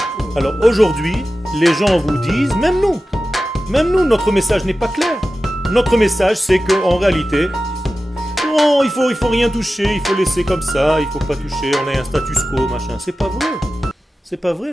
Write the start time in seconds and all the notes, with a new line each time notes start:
0.00 C6
0.09 closed hi-hat
0.19 A#1, kick, closed hi-hat
0.30 closed hi-hat
0.41 A#1 E6, kick, closed hi-hat
0.61 F6, closed hi-hat
0.82 A#5, closed hi-hat
0.93 closed hi-hat
1.03 closed hi-hat
1.14 A#1, kick, closed hi-hat
1.25 closed hi-hat
1.45 A#5, open hi-hat
1.56 closed hi-hat
1.66 C6, clap, closed hi-hat
1.77 closed hi-hat
1.87 A#1, kick, clap, closed hi-hat
1.98 closed hi-hat
2.08 A#2 E6, kick, closed hi-hat
2.15 closed hi-hat
2.22 closed hi-hat
2.29 A#2 F6, kick, closed hi-hat
2.36 closed hi-hat
2.43 closed hi-hat
2.50 F1 A#5, kick, closed hi-hat
2.61 closed hi-hat
2.71 closed hi-hat
2.82 closed hi-hat
2.92 closed hi-hat
3.13 F1 A#5, kick
3.24 closed hi-hat
3.34 C6, clap, closed hi-hat
3.45 closed hi-hat
3.55 F1, kick, closed hi-hat
3.66 closed hi-hat
3.76 F1 E6, kick, closed hi-hat
3.97 F6, closed hi-hat
4.18 G#1 A#5, closed hi-hat
4.29 closed hi-hat
4.34 F1
4.39 closed hi-hat
4.50 F1, kick, closed hi-hat
4.60 closed hi-hat
4.71 E1
4.81 F1 A#5, open hi-hat
4.91 closed hi-hat
5.02 C6, clap, closed hi-hat
5.13 closed hi-hat
5.23 F1, kick, closed hi-hat
5.33 closed hi-hat
5.44 F1 E6, kick, closed hi-hat
5.65 F1 F6, kick, closed hi-hat
5.86 A#1 A#5, kick, closed hi-hat
5.96 closed hi-hat
6.07 closed hi-hat
6.17 closed hi-hat
6.28 closed hi-hat
6.49 A#1 A#5, kick
6.59 closed hi-hat
6.70 C6, clap, closed hi-hat
6.80 closed hi-hat
6.91 A#1, kick, closed hi-hat
7.01 closed hi-hat
7.12 A#1 E6, kick, closed hi-hat
7.33 F6, closed hi-hat
7.54 A#5, closed hi-hat
7.64 closed hi-hat
7.75 closed hi-hat
7.85 A#1, kick, closed hi-hat
7.96 closed hi-hat
8.16 A#5, open hi-hat
8.27 closed hi-hat
8.38 C6, clap, closed hi-hat
8.48 closed hi-hat
8.59 clap, closed hi-hat
8.69 closed hi-hat
8.80 E6, closed hi-hat
8.87 closed hi-hat
8.94 closed hi-hat
9.00 F6, closed hi-hat
9.08 closed hi-hat
9.15 closed hi-hat
9.22 F1 A#5, kick, closed hi-hat
9.32 closed hi-hat
9.43 closed hi-hat
9.53 closed hi-hat
9.64 closed hi-hat
9.85 F1 A#5, kick
9.95 closed hi-hat
10.06 C6, clap, closed hi-hat
10.16 closed hi-hat
10.26 F1, kick, closed hi-hat
10.37 closed hi-hat
10.47 F1 E6, kick, closed hi-hat
10.68 F6, closed hi-hat
10.89 G#1 A#5, closed hi-hat
11.00 closed hi-hat
11.05 F1
11.11 closed hi-hat
11.21 F1, kick, closed hi-hat
11.32 closed hi-hat
11.42 E1
11.52 F1 A#5, open hi-hat
11.63 closed hi-hat
11.73 C6, clap, closed hi-hat
11.84 closed hi-hat
11.94 F1, kick, closed hi-hat
12.05 closed hi-hat
12.15 F1 E6, kick, closed hi-hat
12.36 F1 F6, kick, closed hi-hat
12.57 A#1 A#5, kick, closed hi-hat
12.68 closed hi-hat
12.78 closed hi-hat
12.89 closed hi-hat
12.99 closed hi-hat
13.20 A#1 A#5, kick
13.31 closed hi-hat
13.41 C6, clap, closed hi-hat
13.52 closed hi-hat
13.62 A#1, kick, closed hi-hat
13.73 closed hi-hat
13.83 A#1 E6, kick, closed hi-hat